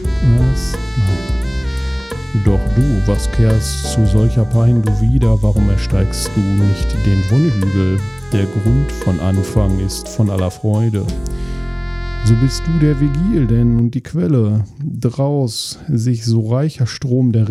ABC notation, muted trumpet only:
X:1
M:4/4
L:1/16
Q:"Swing 16ths" 1/4=87
K:F
V:1 name="Muted trumpet"
E2 G2 A4 c B3 A2 G G- | G12- G2 z2 | F2 A4 B2 c2 d2 c2 A _A- | _A12- A2 z2 |
F16 |]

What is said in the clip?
was? Mein Gott. Doch du, was kehrst zu solcher Pein du wieder? Warum ersteigst du nicht den Wonnehügel? Der Grund von Anfang ist von aller Freude. So bist du der Vigil denn und die Quelle, draus sich so reicher Strom der